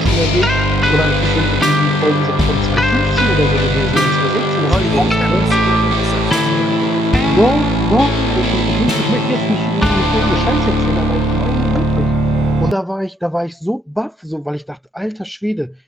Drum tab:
CC |x-----|------|------|------|
RD |--x-xx|x-x-x-|x-x--x|x-x-x-|
SD |----o-|----o-|----o-|----o-|
BD |o-----|o-----|o-----|o-----|

CC |x-----|
RD |------|
SD |------|
BD |o-----|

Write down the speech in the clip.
schon erwähnt. Und habe ich gesehen, so die, die Folgen sind von 2015 oder so gewesen oder 2016. was Lol, ich wusste gar nicht, dass es Hochnick Sack schon so lange gibt. doch, doch. Ich, ich, ich möchte jetzt nicht, nicht irgendeine Scheiße erzählen, aber ich meine wirklich. Und da war ich, da war ich so baff, so, weil ich dachte, alter Schwede,